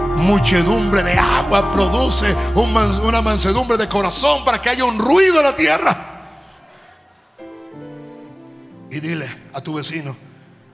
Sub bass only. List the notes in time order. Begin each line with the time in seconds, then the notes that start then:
Already playing: F1
1.14 F1
1.44 F1
1.74 C2
2.35 C2
3.86 G1
4.17 C2
4.77 C2
5.98 C2
6.29 C2
6.89 F2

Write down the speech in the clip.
muchedumbre de agua, produce una mansedumbre de corazón para que haya un ruido en la tierra. Y dile a tu vecino,